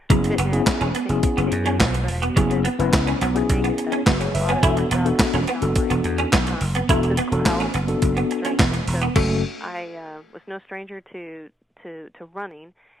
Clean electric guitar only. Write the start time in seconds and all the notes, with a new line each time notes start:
0.10 F#3
0.24 muted clean electric guitar stroke
0.38 B3
0.67 muted clean electric guitar stroke
0.81 C#4
0.95 B3
1.37 B3
1.52 muted clean electric guitar stroke
1.66 C#4
1.80 B3
1.94 muted clean electric guitar stroke
2.22 B3
2.36 F#3
2.50 muted clean electric guitar stroke
2.65 B3
2.93 muted clean electric guitar stroke
3.07 C#4
3.22 B3
3.64 B3
3.78 muted clean electric guitar stroke
3.92 C#4
4.07 B3
4.21 muted clean electric guitar stroke
4.49 B3
4.63 E4
4.77 muted clean electric guitar stroke
4.91 B3
5.20 muted clean electric guitar stroke
5.34 C#4
5.48 B3
5.90 B3
6.04 muted clean electric guitar stroke
6.18 C#4
6.33 B3
6.47 muted clean electric guitar stroke
6.75 B3
6.89 E4
7.04 muted clean electric guitar stroke
7.17 B3
7.46 muted clean electric guitar stroke
7.60 C#4
7.74 B3
8.17 B3
8.31 muted clean electric guitar stroke
8.45 C#4
8.59 B3
8.73 muted clean electric guitar stroke
9.02 B3
9.16 A3